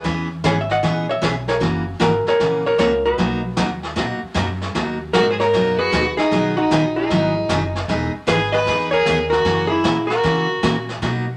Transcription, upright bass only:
0, 0, Header, 1, 3, 480
1, 0, Start_track
1, 0, Key_signature, 5, "major"
1, 0, Tempo, 392157
1, 58, Time_signature, 4, 2, 24, 8
1, 13916, End_track
2, 0, Start_track
2, 0, Title_t, "Upright bass"
2, 0, Program_c, 0, 32
2, 61, Note_on_c, 0, 40, 85
2, 524, Note_off_c, 0, 40, 0
2, 535, Note_on_c, 0, 32, 90
2, 1000, Note_off_c, 0, 32, 0
2, 1015, Note_on_c, 0, 34, 79
2, 1480, Note_off_c, 0, 34, 0
2, 1499, Note_on_c, 0, 35, 93
2, 1961, Note_off_c, 0, 35, 0
2, 1973, Note_on_c, 0, 30, 90
2, 2438, Note_off_c, 0, 30, 0
2, 2449, Note_on_c, 0, 32, 91
2, 2744, Note_off_c, 0, 32, 0
2, 2933, Note_on_c, 0, 34, 81
2, 3397, Note_off_c, 0, 34, 0
2, 3415, Note_on_c, 0, 37, 93
2, 3878, Note_off_c, 0, 37, 0
2, 3895, Note_on_c, 0, 35, 86
2, 4358, Note_off_c, 0, 35, 0
2, 4370, Note_on_c, 0, 39, 91
2, 4835, Note_off_c, 0, 39, 0
2, 4854, Note_on_c, 0, 46, 80
2, 5146, Note_off_c, 0, 46, 0
2, 5324, Note_on_c, 0, 42, 90
2, 5792, Note_off_c, 0, 42, 0
2, 5809, Note_on_c, 0, 39, 87
2, 6274, Note_off_c, 0, 39, 0
2, 6286, Note_on_c, 0, 44, 91
2, 6753, Note_off_c, 0, 44, 0
2, 6772, Note_on_c, 0, 42, 80
2, 7236, Note_off_c, 0, 42, 0
2, 7252, Note_on_c, 0, 39, 90
2, 7545, Note_off_c, 0, 39, 0
2, 7727, Note_on_c, 0, 35, 83
2, 8194, Note_off_c, 0, 35, 0
2, 8209, Note_on_c, 0, 34, 92
2, 8674, Note_off_c, 0, 34, 0
2, 8693, Note_on_c, 0, 32, 86
2, 9157, Note_off_c, 0, 32, 0
2, 9165, Note_on_c, 0, 30, 96
2, 9633, Note_off_c, 0, 30, 0
2, 9648, Note_on_c, 0, 28, 86
2, 9943, Note_off_c, 0, 28, 0
2, 10127, Note_on_c, 0, 32, 89
2, 10594, Note_off_c, 0, 32, 0
2, 10601, Note_on_c, 0, 40, 87
2, 11072, Note_off_c, 0, 40, 0
2, 11085, Note_on_c, 0, 39, 90
2, 11551, Note_off_c, 0, 39, 0
2, 11558, Note_on_c, 0, 42, 89
2, 12031, Note_off_c, 0, 42, 0
2, 12047, Note_on_c, 0, 46, 87
2, 12516, Note_off_c, 0, 46, 0
2, 12533, Note_on_c, 0, 49, 82
2, 13000, Note_off_c, 0, 49, 0
2, 13011, Note_on_c, 0, 46, 85
2, 13479, Note_off_c, 0, 46, 0
2, 13484, Note_on_c, 0, 47, 81
2, 13916, Note_off_c, 0, 47, 0
2, 13916, End_track
3, 0, Start_track
3, 0, Title_t, "Muted upright bass strokes"
3, 2767, Note_on_c, 9, 29, 38
3, 2889, Note_off_c, 9, 29, 0
3, 5169, Note_on_c, 9, 29, 38
3, 5291, Note_off_c, 9, 29, 0
3, 7567, Note_on_c, 9, 29, 38
3, 7689, Note_off_c, 9, 29, 0
3, 13916, End_track
0, 0, End_of_file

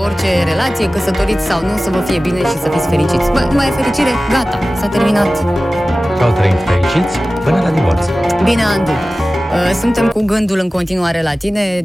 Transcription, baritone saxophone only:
0, 0, Header, 1, 2, 480
1, 0, Start_track
1, 0, Key_signature, -5, "minor"
1, 0, Tempo, 315623
1, 1740, Time_signature, 4, 2, 24, 8
1, 15389, End_track
2, 0, Start_track
2, 0, Title_t, "Baritone saxophone"
2, 0, Program_c, 0, 67
2, 0, Note_on_c, 0, 53, 94
2, 317, Note_on_c, 0, 51, 92
2, 340, Note_off_c, 0, 53, 0
2, 1270, Note_on_c, 0, 49, 81
2, 1293, Note_off_c, 0, 51, 0
2, 1740, Note_off_c, 0, 49, 0
2, 1749, Note_on_c, 0, 51, 92
2, 2232, Note_on_c, 0, 49, 86
2, 2255, Note_off_c, 0, 51, 0
2, 2463, Note_off_c, 0, 49, 0
2, 2472, Note_on_c, 0, 49, 80
2, 2716, Note_on_c, 0, 51, 75
2, 2739, Note_off_c, 0, 49, 0
2, 3431, Note_off_c, 0, 51, 0
2, 5810, Note_on_c, 0, 49, 106
2, 5922, Note_off_c, 0, 49, 0
2, 6059, Note_on_c, 0, 49, 112
2, 6510, Note_off_c, 0, 49, 0
2, 6532, Note_on_c, 0, 49, 99
2, 6644, Note_off_c, 0, 49, 0
2, 6794, Note_on_c, 0, 46, 91
2, 7349, Note_off_c, 0, 46, 0
2, 9655, Note_on_c, 0, 49, 88
2, 9899, Note_on_c, 0, 51, 100
2, 9922, Note_off_c, 0, 49, 0
2, 10131, Note_off_c, 0, 51, 0
2, 10141, Note_on_c, 0, 53, 103
2, 10249, Note_off_c, 0, 53, 0
2, 10393, Note_on_c, 0, 53, 111
2, 10627, Note_on_c, 0, 51, 96
2, 10650, Note_off_c, 0, 53, 0
2, 10866, Note_on_c, 0, 49, 76
2, 10889, Note_off_c, 0, 51, 0
2, 11225, Note_off_c, 0, 49, 0
2, 13505, Note_on_c, 0, 54, 106
2, 13616, Note_on_c, 0, 53, 106
2, 13639, Note_off_c, 0, 54, 0
2, 13976, Note_on_c, 0, 51, 95
2, 13999, Note_off_c, 0, 53, 0
2, 14210, Note_on_c, 0, 49, 92
2, 14233, Note_off_c, 0, 51, 0
2, 14434, Note_on_c, 0, 51, 87
2, 14457, Note_off_c, 0, 49, 0
2, 14685, Note_on_c, 0, 49, 77
2, 14708, Note_off_c, 0, 51, 0
2, 15052, Note_off_c, 0, 49, 0
2, 15389, End_track
0, 0, End_of_file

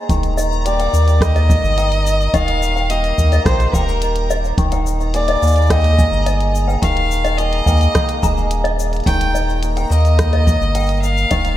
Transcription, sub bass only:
0, 0, Header, 1, 2, 480
1, 0, Start_track
1, 0, Key_signature, -3, "major"
1, 0, Tempo, 560748
1, 80, Time_signature, 4, 2, 24, 8
1, 9896, End_track
2, 0, Start_track
2, 0, Title_t, "Sub bass"
2, 0, Program_c, 0, 38
2, 80, Note_on_c, 0, 27, 103
2, 755, Note_off_c, 0, 27, 0
2, 798, Note_on_c, 0, 39, 89
2, 1354, Note_off_c, 0, 39, 0
2, 1398, Note_on_c, 0, 31, 88
2, 1954, Note_off_c, 0, 31, 0
2, 2001, Note_on_c, 0, 27, 112
2, 2676, Note_off_c, 0, 27, 0
2, 2723, Note_on_c, 0, 39, 84
2, 2905, Note_off_c, 0, 39, 0
2, 2958, Note_on_c, 0, 34, 90
2, 3143, Note_off_c, 0, 34, 0
2, 3196, Note_on_c, 0, 27, 83
2, 3873, Note_off_c, 0, 27, 0
2, 3918, Note_on_c, 0, 27, 112
2, 4594, Note_off_c, 0, 27, 0
2, 4642, Note_on_c, 0, 39, 80
2, 5196, Note_off_c, 0, 39, 0
2, 5238, Note_on_c, 0, 31, 92
2, 5794, Note_off_c, 0, 31, 0
2, 5841, Note_on_c, 0, 27, 97
2, 6516, Note_off_c, 0, 27, 0
2, 6559, Note_on_c, 0, 39, 83
2, 6744, Note_off_c, 0, 39, 0
2, 7046, Note_on_c, 0, 27, 94
2, 7718, Note_off_c, 0, 27, 0
2, 7757, Note_on_c, 0, 27, 102
2, 8434, Note_off_c, 0, 27, 0
2, 8477, Note_on_c, 0, 39, 87
2, 9034, Note_off_c, 0, 39, 0
2, 9078, Note_on_c, 0, 31, 88
2, 9634, Note_off_c, 0, 31, 0
2, 9683, Note_on_c, 0, 27, 105
2, 9896, Note_off_c, 0, 27, 0
2, 9896, End_track
0, 0, End_of_file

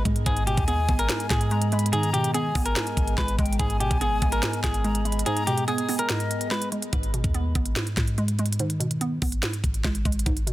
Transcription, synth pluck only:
0, 0, Header, 1, 2, 480
1, 0, Start_track
1, 0, Key_signature, 5, "minor"
1, 0, Tempo, 416667
1, 302, Time_signature, 4, 2, 24, 8
1, 12124, End_track
2, 0, Start_track
2, 0, Title_t, "Synth pluck"
2, 0, Program_c, 0, 84
2, 0, Note_on_c, 0, 44, 88
2, 0, Note_on_c, 0, 59, 86
2, 62, Note_on_c, 0, 56, 79
2, 288, Note_off_c, 0, 44, 0
2, 302, Note_off_c, 0, 56, 0
2, 302, Note_on_c, 0, 44, 98
2, 303, Note_off_c, 0, 59, 0
2, 542, Note_on_c, 0, 47, 83
2, 782, Note_on_c, 0, 59, 93
2, 1008, Note_off_c, 0, 59, 0
2, 1022, Note_on_c, 0, 59, 86
2, 1240, Note_off_c, 0, 44, 0
2, 1254, Note_on_c, 0, 44, 94
2, 1742, Note_off_c, 0, 47, 0
2, 1743, Note_on_c, 0, 56, 95
2, 1974, Note_off_c, 0, 56, 0
2, 1988, Note_on_c, 0, 56, 92
2, 2212, Note_off_c, 0, 44, 0
2, 2222, Note_off_c, 0, 59, 0
2, 2226, Note_on_c, 0, 44, 90
2, 2456, Note_on_c, 0, 47, 85
2, 2701, Note_on_c, 0, 59, 89
2, 2931, Note_off_c, 0, 59, 0
2, 2945, Note_on_c, 0, 59, 93
2, 3169, Note_off_c, 0, 44, 0
2, 3183, Note_on_c, 0, 44, 91
2, 3185, Note_off_c, 0, 56, 0
2, 3659, Note_off_c, 0, 47, 0
2, 3664, Note_on_c, 0, 56, 90
2, 3886, Note_off_c, 0, 56, 0
2, 3900, Note_on_c, 0, 56, 95
2, 4125, Note_off_c, 0, 44, 0
2, 4139, Note_on_c, 0, 44, 90
2, 4141, Note_off_c, 0, 56, 0
2, 4143, Note_off_c, 0, 59, 0
2, 4378, Note_on_c, 0, 47, 78
2, 4624, Note_on_c, 0, 59, 96
2, 4848, Note_off_c, 0, 59, 0
2, 4862, Note_on_c, 0, 59, 93
2, 5088, Note_off_c, 0, 44, 0
2, 5102, Note_on_c, 0, 44, 95
2, 5579, Note_on_c, 0, 56, 96
2, 5580, Note_off_c, 0, 47, 0
2, 5805, Note_off_c, 0, 56, 0
2, 5819, Note_on_c, 0, 56, 79
2, 6050, Note_off_c, 0, 44, 0
2, 6062, Note_off_c, 0, 59, 0
2, 6064, Note_on_c, 0, 44, 102
2, 6306, Note_on_c, 0, 47, 89
2, 6542, Note_on_c, 0, 59, 100
2, 6771, Note_off_c, 0, 59, 0
2, 6785, Note_on_c, 0, 59, 89
2, 7010, Note_off_c, 0, 44, 0
2, 7020, Note_off_c, 0, 56, 0
2, 7024, Note_on_c, 0, 44, 89
2, 7501, Note_on_c, 0, 56, 94
2, 7504, Note_off_c, 0, 47, 0
2, 7728, Note_off_c, 0, 56, 0
2, 7742, Note_on_c, 0, 56, 76
2, 7967, Note_off_c, 0, 44, 0
2, 7981, Note_on_c, 0, 44, 93
2, 7982, Note_off_c, 0, 56, 0
2, 7983, Note_off_c, 0, 59, 0
2, 8222, Note_on_c, 0, 47, 78
2, 8462, Note_on_c, 0, 59, 91
2, 8687, Note_off_c, 0, 59, 0
2, 8701, Note_on_c, 0, 59, 85
2, 8919, Note_off_c, 0, 44, 0
2, 8933, Note_on_c, 0, 44, 94
2, 9422, Note_off_c, 0, 47, 0
2, 9422, Note_on_c, 0, 56, 94
2, 9653, Note_off_c, 0, 56, 0
2, 9667, Note_on_c, 0, 56, 91
2, 9890, Note_off_c, 0, 44, 0
2, 9902, Note_off_c, 0, 59, 0
2, 9904, Note_on_c, 0, 44, 90
2, 10135, Note_on_c, 0, 47, 83
2, 10380, Note_on_c, 0, 59, 88
2, 10610, Note_off_c, 0, 59, 0
2, 10624, Note_on_c, 0, 59, 90
2, 10849, Note_off_c, 0, 44, 0
2, 10862, Note_on_c, 0, 44, 88
2, 10864, Note_off_c, 0, 56, 0
2, 11339, Note_off_c, 0, 47, 0
2, 11344, Note_on_c, 0, 56, 85
2, 11567, Note_off_c, 0, 56, 0
2, 11581, Note_on_c, 0, 56, 92
2, 11805, Note_off_c, 0, 44, 0
2, 11819, Note_on_c, 0, 44, 89
2, 11821, Note_off_c, 0, 56, 0
2, 11823, Note_off_c, 0, 59, 0
2, 12058, Note_on_c, 0, 47, 80
2, 12124, Note_off_c, 0, 44, 0
2, 12124, Note_off_c, 0, 47, 0
2, 12124, End_track
0, 0, End_of_file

